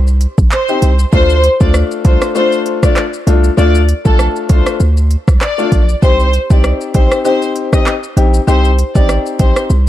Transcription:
Already playing: 808-style bass C2
0.07 shaker
0.21 closed hi-hat, shaker
0.38 808-style bass A#1, kick, shaker
0.51 violin section C5, clap, shaker
0.68 grand piano C4 D#4 G4, shaker
0.82 808-style bass C2, closed hi-hat, shaker
0.99 shaker
1.13 808-style bass D2, grand piano A3 D4 F4, violin section C5, kick, shaker
1.30 shaker
1.44 closed hi-hat, shaker
1.60 808-style bass D2, grand piano A3 D4 F4, violin section D5, kick, shaker
1.74 cross-stick, shaker
1.91 shaker
2.04 808-style bass C2, grand piano A3 D4 F4, violin section C5, kick, closed hi-hat, shaker
2.22 cross-stick, shaker
2.35 grand piano A3 D4 F4, violin section C5, shaker
2.52 shaker
2.66 closed hi-hat, shaker
2.83 grand piano A3 D4 F4, violin section D5, kick, cross-stick, shaker
2.96 cross-stick, clap, shaker
3.14 shaker
3.27 808-style bass C2, grand piano A3 D4 F4, closed hi-hat, shaker
3.44 shaker
3.57 808-style bass D2, grand piano A3 D4 F4, violin section D5, shaker
3.75 shaker
3.89 closed hi-hat, shaker
4.05 808-style bass A#1, grand piano A3 D4 F4, violin section A4, kick, shaker
4.19 cross-stick, shaker
4.36 shaker
4.49 808-style bass C2, grand piano A3 D4 F4, violin section C5, kick, closed hi-hat, shaker
4.66 cross-stick, shaker
4.80 808-style bass D2, shaker
4.97 shaker
5.11 closed hi-hat, shaker
5.28 808-style bass C2, kick, cross-stick, shaker
5.41 violin section D5, cross-stick, clap, shaker
5.58 grand piano A3 D4 F4, shaker
5.72 808-style bass A#1, kick, closed hi-hat, shaker
5.89 shaker
6.02 808-style bass C2, grand piano C4 D#4 G4, violin section C5, kick, shaker
6.20 shaker
6.33 closed hi-hat, shaker
6.50 808-style bass C2, grand piano C4 D#4 G4, violin section D5, kick, shaker
6.64 cross-stick, shaker
6.81 shaker
6.94 808-style bass A#1, grand piano C4 D#4 G4, violin section C5, kick, closed hi-hat, shaker
7.12 cross-stick, shaker
7.25 grand piano C4 D#4 G4, violin section C5, shaker
7.42 shaker
7.56 closed hi-hat, shaker
7.73 grand piano C4 D#4 G4, violin section D#5, kick, cross-stick, shaker
7.86 cross-stick, clap, shaker
8.03 shaker
8.17 808-style bass A#1, grand piano C4 D#4 G4, closed hi-hat, shaker
8.34 shaker
8.47 808-style bass C2, grand piano C4 D#4 G4, violin section C5, shaker
8.65 shaker
8.79 closed hi-hat, shaker
8.95 808-style bass A1, grand piano C4 D#4 G4, violin section D5, kick, shaker
9.09 cross-stick, shaker
9.26 shaker
9.39 808-style bass A#1, grand piano C4 D#4 G4, violin section C5, kick, closed hi-hat, shaker
9.56 cross-stick, shaker
9.70 808-style bass C2, shaker

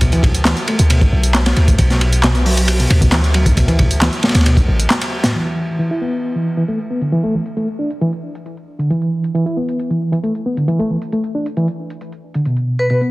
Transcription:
Already playing: 808-style bass D2
0.01 reed electric piano B2, kick, closed hi-hat, ride
0.12 reed electric piano E3, closed hi-hat, ride
0.23 reed electric piano B2, kick, ride
0.35 closed hi-hat
0.45 reed electric piano E3, snare, clap, closed hi-hat, ride
0.57 closed hi-hat
0.68 reed electric piano A3, ride
0.79 808-style bass D2, closed hi-hat
0.90 reed electric piano B2, closed hi-hat, ride
1.01 kick, closed hi-hat
1.12 808-style bass B1
1.23 closed hi-hat
1.34 snare, clap, closed hi-hat, ride
1.46 snare, closed hi-hat, ride
1.56 808-style bass D2, ride
1.68 reed electric piano A2, kick, closed hi-hat
1.78 808-style bass B1, reed electric piano B2, kick, closed hi-hat, ride
1.90 snare, closed hi-hat
2.01 ride
2.13 closed hi-hat
2.24 reed electric piano B2, snare, clap, closed hi-hat, ride
2.35 reed electric piano B3, closed hi-hat
2.46 reed electric piano F#3, open hi-hat
2.57 closed hi-hat, ride
2.68 closed hi-hat, ride
2.79 reed electric piano B2, closed hi-hat
2.90 808-style bass D2, ride
3.01 reed electric piano B2, kick, closed hi-hat
3.12 reed electric piano E3, snare, clap, closed hi-hat, ride
3.24 closed hi-hat
3.34 reed electric piano F#3, ride
3.46 reed electric piano A2, kick, closed hi-hat
3.57 reed electric piano B2, kick, closed hi-hat, ride
3.68 reed electric piano E3, closed hi-hat, ride
3.79 reed electric piano B2, kick, ride
3.91 closed hi-hat
4.01 reed electric piano E3, snare, clap, closed hi-hat, ride
4.13 closed hi-hat
4.23 reed electric piano A3, snare, ride
4.29 snare, ride
4.35 808-style bass D2, snare, closed hi-hat, ride
4.41 snare, ride
4.46 reed electric piano B2, closed hi-hat, ride
4.57 kick, closed hi-hat
4.68 808-style bass A1
4.80 closed hi-hat
4.90 snare, clap, closed hi-hat
5.01 closed hi-hat, ride
5.24 reed electric piano A2, snare, closed hi-hat
5.35 reed electric piano E3
5.46 closed hi-hat
5.68 closed hi-hat
5.79 reed electric piano E3, closed hi-hat
5.91 reed electric piano E4
6.01 reed electric piano B3
6.12 closed hi-hat
6.23 closed hi-hat
6.35 reed electric piano E3, closed hi-hat
6.57 reed electric piano E3, closed hi-hat
6.68 reed electric piano A3, closed hi-hat
6.79 closed hi-hat
6.90 reed electric piano B3
7.01 reed electric piano D3, closed hi-hat
7.12 reed electric piano E3, closed hi-hat
7.23 reed electric piano A3, closed hi-hat
7.34 reed electric piano E3
7.46 closed hi-hat
7.57 reed electric piano A3, closed hi-hat
7.68 closed hi-hat
7.79 reed electric piano D4
7.91 closed hi-hat
8.01 reed electric piano E3, closed hi-hat
8.13 closed hi-hat
8.35 closed hi-hat
8.46 closed hi-hat
8.57 closed hi-hat
8.79 reed electric piano D3, closed hi-hat
8.90 reed electric piano E3, closed hi-hat
9.02 closed hi-hat
9.24 closed hi-hat
9.35 reed electric piano E3, closed hi-hat
9.46 reed electric piano E4, closed hi-hat
9.57 reed electric piano B3
9.69 closed hi-hat
9.79 closed hi-hat
9.90 reed electric piano E3, closed hi-hat
10.12 reed electric piano E3, closed hi-hat
10.23 reed electric piano A3, closed hi-hat
10.35 closed hi-hat
10.46 reed electric piano B3
10.57 reed electric piano D3, closed hi-hat
10.68 reed electric piano E3, closed hi-hat
10.79 reed electric piano A3, closed hi-hat
10.90 reed electric piano E3
11.02 closed hi-hat
11.12 reed electric piano A3, closed hi-hat
11.24 closed hi-hat
11.35 reed electric piano D4
11.46 closed hi-hat
11.57 reed electric piano E3, closed hi-hat
11.68 closed hi-hat
11.90 closed hi-hat
12.01 closed hi-hat
12.12 closed hi-hat
12.34 reed electric piano D3, closed hi-hat
12.45 reed electric piano B2, closed hi-hat
12.57 closed hi-hat
12.79 vibraphone B4, closed hi-hat
12.90 reed electric piano B2, vibraphone B4, closed hi-hat
13.01 reed electric piano B3, closed hi-hat

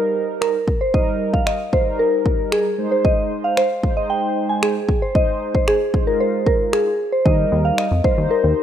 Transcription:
Already playing: analog polysynth G3 D#4 A#4, synth bell A#4
0.41 synth bell A#4, finger snap
0.68 kick
0.81 synth bell C5
0.94 analog polysynth G3 D#4 A#4, synth bell D#5, kick
1.33 synth bell F5, kick
1.46 synth bell D#5, finger snap
1.73 analog polysynth G3 D#4 A#4, synth bell C5, kick
1.86 analog polysynth G3 D#4 A#4
1.99 synth bell A#4
2.26 kick
2.52 synth bell G#4, finger snap
2.78 analog polysynth G#3 D#4 C5
2.92 synth bell C5
3.05 synth bell D#5, kick
3.44 synth bell F5
3.57 synth bell C5, finger snap
3.83 analog polysynth G#3 D#4 C5, kick
3.96 analog polysynth G#3 D#4 C5, synth bell D#5
4.10 synth bell G5
4.49 synth bell G#5
4.63 synth bell G#4, finger snap
4.89 kick
5.02 synth bell C5
5.15 analog polysynth G#3 D#4 C5, synth bell D#5, kick
5.55 synth bell C5, kick
5.68 synth bell G#4, finger snap
5.94 analog polysynth G#3 D#4 C5, kick
6.07 analog polysynth G#3 D#4 F4, synth bell A#4
6.20 synth bell C5
6.46 synth bell A#4, kick
6.73 synth bell G#4, finger snap
7.12 synth bell C5
7.25 analog synth bass D#2, analog polysynth G3 D#4 A#4, synth bell D#5, kick
7.52 analog synth bass D#2
7.65 synth bell F5
7.78 synth bell D#5, finger snap
7.91 analog synth bass F2
8.04 analog polysynth G3 D#4 A#4, synth bell C5, kick
8.17 analog synth bass D#2, analog polysynth G3 D#4 C5
8.31 synth bell A#4
8.44 analog synth bass D#2

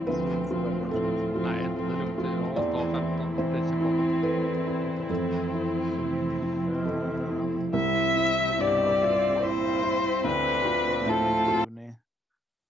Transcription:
Already playing: string section C4
0.05 felt piano D2 B4, cello F3, string section A3 F4, violin C4
0.49 cello F3, violin C4, felt piano F4
0.90 felt piano A2 A4, cello F3, violin C4
1.33 cello F3, violin C4, felt piano F4
1.76 cello F3, violin C4, felt piano A4
2.17 cello F3, violin C4, felt piano F4
2.56 felt piano E2 D5, cello E3, string section C4 E4, violin C4
2.98 felt piano E4
3.38 cello E3, felt piano E3 C5, violin C4
3.81 felt piano E4
4.23 felt piano A4 B4
4.66 felt piano E4
5.08 felt piano F2 A4, cello E3, string section A3, violin C4
5.54 felt piano E4
5.98 felt piano C3, cello E3
6.42 cello F3, felt piano E4
6.86 cello E3, felt piano A4
7.29 cello F3, felt piano E4
7.73 felt piano C2, string section G3 C4 E5, viola C4, cello E4, violin E5
8.16 felt piano E4
8.59 felt piano G2, cello G4, violin D5
9.01 cello F4, felt piano E5
9.42 cello E4, felt piano C5, violin C5
9.83 felt piano E4
10.24 felt piano D2, string section F3 A3, cello D4, violin B4
10.65 felt piano F4
11.06 felt piano A2, cello F4, violin A4
11.48 felt piano F4

